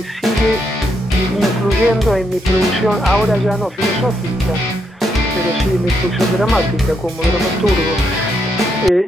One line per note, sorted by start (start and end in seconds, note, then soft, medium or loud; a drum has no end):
0.23 snare loud
0.23 open hi-hat medium
0.35 0.79 D2 loud
0.35 0.80 D3 medium
0.35 0.81 A3 medium
0.35 0.81 D4 medium
0.35 kick loud
0.53 open hi-hat medium
0.81 1.10 B1 medium
0.81 1.05 B2 medium
0.81 1.06 F#3 medium
0.81 kick medium
0.81 open hi-hat medium
1.11 1.26 B1 medium
1.11 1.25 B2 medium
1.11 1.25 F#3 loud
1.11 kick loud
1.11 open hi-hat medium
1.26 1.41 B1 medium
1.26 1.39 B2 medium
1.26 1.40 F#3 medium
1.41 1.70 B1 medium
1.41 1.65 B2 medium
1.41 1.66 F#3 medium
1.41 snare loud
1.41 open hi-hat medium
1.70 1.86 A2 medium
1.70 1.85 A3 medium
1.70 1.86 E4 medium
1.70 kick loud
1.70 open hi-hat medium
1.86 2.14 B1 medium
1.86 2.10 B2 medium
1.86 2.10 F#3 medium
2.01 kick loud
2.01 open hi-hat medium
2.32 open hi-hat medium
2.45 2.74 F#2 medium
2.45 2.74 F#3 medium
2.45 2.75 C#4 medium
2.45 2.75 F#4 medium
2.45 kick loud
2.61 snare loud
2.61 open hi-hat medium
2.75 2.90 B1 medium
2.75 2.89 B2 medium
2.75 2.89 F#3 medium
2.90 3.05 B1 medium
2.90 3.03 B2 medium
2.90 3.04 F#3 medium
2.90 open hi-hat medium
3.04 3.19 B1 medium
3.04 3.18 B2 medium
3.04 3.19 F#3 medium
3.04 kick loud
3.19 3.34 B1 medium
3.19 3.34 B2 medium
3.19 3.33 F#3 medium
3.19 open hi-hat medium
3.35 3.63 B1 medium
3.35 3.59 B2 medium
3.35 3.59 F#3 medium
3.51 open hi-hat medium
3.78 3.94 G2 medium
3.78 3.94 G3 medium
3.78 3.94 D4 medium
3.78 snare loud
3.78 open hi-hat medium
3.94 4.23 B1 medium
3.94 4.19 B2 medium
3.94 4.19 F#3 medium
4.10 open hi-hat medium
4.25 4.39 B1 medium
4.25 4.39 B2 medium
4.25 4.40 F#3 medium
4.40 4.54 B1 medium
4.40 4.53 B2 medium
4.40 4.54 F#3 medium
4.40 kick medium
4.40 open hi-hat medium
4.54 4.69 B1 medium
4.54 4.69 B2 medium
4.54 4.69 F#3 medium
4.70 muted distorted electric guitar stroke medium
4.70 muted overdriven electric guitar stroke medium
4.70 muted picked electric bass stroke soft
4.70 open hi-hat soft
5.00 snare loud
5.00 open hi-hat medium
5.14 5.57 D2 medium
5.14 5.58 D3 medium
5.14 5.59 A3 medium
5.14 5.59 D4 medium
5.14 kick loud
5.31 open hi-hat medium
5.60 5.88 B1 medium
5.60 5.84 B2 medium
5.60 5.84 F#3 medium
5.60 kick medium
5.60 open hi-hat medium
5.87 6.04 B1 medium
5.87 6.02 B2 medium
5.87 6.02 F#3 medium
5.87 kick medium
5.87 open hi-hat medium
6.03 6.18 B1 medium
6.03 6.17 B2 medium
6.03 6.17 F#3 medium
6.18 6.48 B1 medium
6.18 6.42 B2 medium
6.18 6.43 F#3 medium
6.18 snare loud
6.18 open hi-hat medium
6.48 6.63 A2 medium
6.48 6.62 A3 medium
6.48 6.63 E4 medium
6.48 kick loud
6.48 open hi-hat medium
6.62 6.92 B1 medium
6.62 6.87 B2 medium
6.62 6.87 F#3 medium
6.79 kick medium
6.79 open hi-hat medium
7.09 open hi-hat medium
7.22 7.52 F#2 medium
7.22 7.50 F#3 medium
7.22 7.51 C#4 medium
7.22 7.52 F#4 loud
7.22 kick loud
7.40 snare loud
7.40 open hi-hat medium
7.51 7.68 B1 medium
7.51 7.67 B2 medium
7.51 7.66 F#3 medium
7.66 7.96 G2 medium
7.66 7.96 G3 medium
7.66 7.97 D4 medium
7.66 7.97 G4 medium
7.66 kick loud
7.66 open hi-hat medium
7.96 8.12 F#2 medium
7.96 8.11 F#3 medium
7.96 8.12 C#4 loud
7.96 kick loud
7.96 open hi-hat medium
8.12 8.27 A2 medium
8.12 8.26 A3 medium
8.12 8.27 E4 medium
8.26 8.56 B1 medium
8.26 8.56 B2 medium
8.26 8.56 F#3 medium
8.26 8.57 B3 loud
8.26 open hi-hat medium
8.57 8.86 D2 medium
8.57 8.86 D3 medium
8.57 8.87 A3 medium
8.57 8.87 D4 loud
8.57 snare loud
8.57 open hi-hat medium